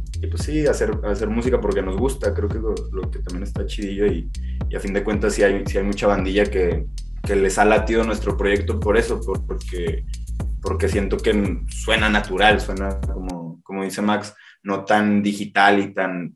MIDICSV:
0, 0, Header, 1, 3, 480
1, 0, Start_track
1, 0, Tempo, 526316
1, 1324, Time_signature, 4, 2, 24, 8
1, 12132, End_track
2, 0, Start_track
2, 0, Title_t, "Sub bass"
2, 0, Program_c, 0, 38
2, 125, Note_on_c, 0, 40, 89
2, 444, Note_off_c, 0, 40, 0
2, 490, Note_on_c, 0, 33, 93
2, 803, Note_off_c, 0, 33, 0
2, 969, Note_on_c, 0, 33, 84
2, 1283, Note_off_c, 0, 33, 0
2, 1325, Note_on_c, 0, 33, 101
2, 1644, Note_off_c, 0, 33, 0
2, 1688, Note_on_c, 0, 33, 90
2, 2002, Note_off_c, 0, 33, 0
2, 2045, Note_on_c, 0, 40, 90
2, 2364, Note_off_c, 0, 40, 0
2, 2409, Note_on_c, 0, 33, 95
2, 2723, Note_off_c, 0, 33, 0
2, 2888, Note_on_c, 0, 33, 85
2, 3203, Note_off_c, 0, 33, 0
2, 3245, Note_on_c, 0, 28, 101
2, 3564, Note_off_c, 0, 28, 0
2, 3609, Note_on_c, 0, 28, 90
2, 3923, Note_off_c, 0, 28, 0
2, 3964, Note_on_c, 0, 35, 90
2, 4283, Note_off_c, 0, 35, 0
2, 4328, Note_on_c, 0, 28, 92
2, 4642, Note_off_c, 0, 28, 0
2, 4808, Note_on_c, 0, 28, 82
2, 5122, Note_off_c, 0, 28, 0
2, 5164, Note_on_c, 0, 28, 103
2, 5483, Note_off_c, 0, 28, 0
2, 5528, Note_on_c, 0, 28, 90
2, 5842, Note_off_c, 0, 28, 0
2, 5885, Note_on_c, 0, 35, 90
2, 6204, Note_off_c, 0, 35, 0
2, 6248, Note_on_c, 0, 28, 98
2, 6562, Note_off_c, 0, 28, 0
2, 6728, Note_on_c, 0, 28, 81
2, 7042, Note_off_c, 0, 28, 0
2, 7084, Note_on_c, 0, 33, 101
2, 7403, Note_off_c, 0, 33, 0
2, 7448, Note_on_c, 0, 33, 90
2, 7762, Note_off_c, 0, 33, 0
2, 7805, Note_on_c, 0, 40, 89
2, 8124, Note_off_c, 0, 40, 0
2, 8168, Note_on_c, 0, 33, 97
2, 8482, Note_off_c, 0, 33, 0
2, 8648, Note_on_c, 0, 33, 83
2, 8963, Note_off_c, 0, 33, 0
2, 9004, Note_on_c, 0, 33, 99
2, 9323, Note_off_c, 0, 33, 0
2, 9369, Note_on_c, 0, 33, 92
2, 9683, Note_off_c, 0, 33, 0
2, 9725, Note_on_c, 0, 40, 89
2, 10044, Note_off_c, 0, 40, 0
2, 10089, Note_on_c, 0, 33, 95
2, 10403, Note_off_c, 0, 33, 0
2, 10568, Note_on_c, 0, 33, 82
2, 10882, Note_off_c, 0, 33, 0
2, 10924, Note_on_c, 0, 28, 97
2, 11243, Note_off_c, 0, 28, 0
2, 11289, Note_on_c, 0, 28, 93
2, 11603, Note_off_c, 0, 28, 0
2, 11644, Note_on_c, 0, 35, 89
2, 11963, Note_off_c, 0, 35, 0
2, 12008, Note_on_c, 0, 28, 99
2, 12132, Note_off_c, 0, 28, 0
2, 12132, End_track
3, 0, Start_track
3, 0, Title_t, "Drums"
3, 124, Note_on_c, 9, 42, 80
3, 215, Note_off_c, 9, 42, 0
3, 364, Note_on_c, 9, 36, 115
3, 455, Note_off_c, 9, 36, 0
3, 604, Note_on_c, 9, 42, 82
3, 695, Note_off_c, 9, 42, 0
3, 844, Note_on_c, 9, 36, 101
3, 935, Note_off_c, 9, 36, 0
3, 1084, Note_on_c, 9, 42, 81
3, 1175, Note_off_c, 9, 42, 0
3, 1324, Note_on_c, 9, 36, 108
3, 1416, Note_off_c, 9, 36, 0
3, 1564, Note_on_c, 9, 42, 80
3, 1655, Note_off_c, 9, 42, 0
3, 1804, Note_on_c, 9, 36, 98
3, 1896, Note_off_c, 9, 36, 0
3, 2044, Note_on_c, 9, 42, 78
3, 2135, Note_off_c, 9, 42, 0
3, 2284, Note_on_c, 9, 36, 110
3, 2376, Note_off_c, 9, 36, 0
3, 2525, Note_on_c, 9, 42, 79
3, 2616, Note_off_c, 9, 42, 0
3, 2764, Note_on_c, 9, 36, 102
3, 2855, Note_off_c, 9, 36, 0
3, 3004, Note_on_c, 9, 42, 77
3, 3095, Note_off_c, 9, 42, 0
3, 3244, Note_on_c, 9, 36, 107
3, 3336, Note_off_c, 9, 36, 0
3, 3485, Note_on_c, 9, 42, 77
3, 3576, Note_off_c, 9, 42, 0
3, 3724, Note_on_c, 9, 36, 96
3, 3815, Note_off_c, 9, 36, 0
3, 3964, Note_on_c, 9, 42, 75
3, 4055, Note_off_c, 9, 42, 0
3, 4204, Note_on_c, 9, 36, 110
3, 4295, Note_off_c, 9, 36, 0
3, 4444, Note_on_c, 9, 42, 80
3, 4535, Note_off_c, 9, 42, 0
3, 4684, Note_on_c, 9, 36, 96
3, 4775, Note_off_c, 9, 36, 0
3, 4924, Note_on_c, 9, 42, 76
3, 5015, Note_off_c, 9, 42, 0
3, 5164, Note_on_c, 9, 36, 109
3, 5255, Note_off_c, 9, 36, 0
3, 5404, Note_on_c, 9, 42, 78
3, 5495, Note_off_c, 9, 42, 0
3, 5644, Note_on_c, 9, 36, 98
3, 5735, Note_off_c, 9, 36, 0
3, 5884, Note_on_c, 9, 42, 78
3, 5976, Note_off_c, 9, 42, 0
3, 6124, Note_on_c, 9, 36, 113
3, 6215, Note_off_c, 9, 36, 0
3, 6365, Note_on_c, 9, 42, 79
3, 6456, Note_off_c, 9, 42, 0
3, 6604, Note_on_c, 9, 36, 97
3, 6695, Note_off_c, 9, 36, 0
3, 6845, Note_on_c, 9, 42, 80
3, 6936, Note_off_c, 9, 42, 0
3, 7084, Note_on_c, 9, 36, 114
3, 7084, Note_on_c, 9, 82, 51
3, 7175, Note_off_c, 9, 36, 0
3, 7176, Note_off_c, 9, 82, 0
3, 7324, Note_on_c, 9, 42, 83
3, 7324, Note_on_c, 9, 82, 28
3, 7416, Note_off_c, 9, 42, 0
3, 7416, Note_off_c, 9, 82, 0
3, 7448, Note_on_c, 9, 82, 41
3, 7539, Note_off_c, 9, 82, 0
3, 7564, Note_on_c, 9, 36, 104
3, 7565, Note_on_c, 9, 82, 51
3, 7655, Note_off_c, 9, 36, 0
3, 7656, Note_off_c, 9, 82, 0
3, 7805, Note_on_c, 9, 42, 82
3, 7805, Note_on_c, 9, 82, 29
3, 7896, Note_off_c, 9, 42, 0
3, 7896, Note_off_c, 9, 82, 0
3, 7929, Note_on_c, 9, 82, 41
3, 8020, Note_off_c, 9, 82, 0
3, 8044, Note_on_c, 9, 36, 115
3, 8045, Note_on_c, 9, 82, 50
3, 8135, Note_off_c, 9, 36, 0
3, 8136, Note_off_c, 9, 82, 0
3, 8285, Note_on_c, 9, 42, 84
3, 8285, Note_on_c, 9, 82, 49
3, 8376, Note_off_c, 9, 42, 0
3, 8376, Note_off_c, 9, 82, 0
3, 8408, Note_on_c, 9, 82, 40
3, 8499, Note_off_c, 9, 82, 0
3, 8524, Note_on_c, 9, 36, 105
3, 8525, Note_on_c, 9, 82, 50
3, 8615, Note_off_c, 9, 36, 0
3, 8616, Note_off_c, 9, 82, 0
3, 8764, Note_on_c, 9, 42, 81
3, 8856, Note_off_c, 9, 42, 0
3, 8888, Note_on_c, 9, 82, 42
3, 8979, Note_off_c, 9, 82, 0
3, 9004, Note_on_c, 9, 36, 115
3, 9004, Note_on_c, 9, 82, 51
3, 9095, Note_off_c, 9, 36, 0
3, 9095, Note_off_c, 9, 82, 0
3, 9244, Note_on_c, 9, 42, 84
3, 9244, Note_on_c, 9, 82, 29
3, 9336, Note_off_c, 9, 42, 0
3, 9336, Note_off_c, 9, 82, 0
3, 9368, Note_on_c, 9, 82, 40
3, 9459, Note_off_c, 9, 82, 0
3, 9484, Note_on_c, 9, 36, 102
3, 9484, Note_on_c, 9, 82, 51
3, 9575, Note_off_c, 9, 36, 0
3, 9575, Note_off_c, 9, 82, 0
3, 9724, Note_on_c, 9, 42, 84
3, 9724, Note_on_c, 9, 82, 29
3, 9815, Note_off_c, 9, 42, 0
3, 9815, Note_off_c, 9, 82, 0
3, 9848, Note_on_c, 9, 82, 42
3, 9939, Note_off_c, 9, 82, 0
3, 9963, Note_on_c, 9, 82, 51
3, 9964, Note_on_c, 9, 36, 121
3, 10054, Note_off_c, 9, 82, 0
3, 10055, Note_off_c, 9, 36, 0
3, 10204, Note_on_c, 9, 42, 88
3, 10204, Note_on_c, 9, 82, 49
3, 10295, Note_off_c, 9, 42, 0
3, 10295, Note_off_c, 9, 82, 0
3, 10327, Note_on_c, 9, 82, 41
3, 10418, Note_off_c, 9, 82, 0
3, 10444, Note_on_c, 9, 36, 110
3, 10444, Note_on_c, 9, 82, 50
3, 10535, Note_off_c, 9, 36, 0
3, 10535, Note_off_c, 9, 82, 0
3, 10683, Note_on_c, 9, 42, 84
3, 10775, Note_off_c, 9, 42, 0
3, 10807, Note_on_c, 9, 82, 42
3, 10899, Note_off_c, 9, 82, 0
3, 10924, Note_on_c, 9, 36, 121
3, 10924, Note_on_c, 9, 82, 51
3, 11015, Note_off_c, 9, 36, 0
3, 11015, Note_off_c, 9, 82, 0
3, 11164, Note_on_c, 9, 42, 89
3, 11164, Note_on_c, 9, 82, 28
3, 11255, Note_off_c, 9, 42, 0
3, 11255, Note_off_c, 9, 82, 0
3, 11288, Note_on_c, 9, 82, 39
3, 11379, Note_off_c, 9, 82, 0
3, 11404, Note_on_c, 9, 36, 108
3, 11404, Note_on_c, 9, 82, 51
3, 11495, Note_off_c, 9, 36, 0
3, 11495, Note_off_c, 9, 82, 0
3, 11644, Note_on_c, 9, 42, 84
3, 11644, Note_on_c, 9, 82, 28
3, 11735, Note_off_c, 9, 42, 0
3, 11735, Note_off_c, 9, 82, 0
3, 11768, Note_on_c, 9, 82, 41
3, 11859, Note_off_c, 9, 82, 0
3, 11884, Note_on_c, 9, 36, 119
3, 11884, Note_on_c, 9, 82, 50
3, 11975, Note_off_c, 9, 36, 0
3, 11975, Note_off_c, 9, 82, 0
3, 12132, End_track
0, 0, End_of_file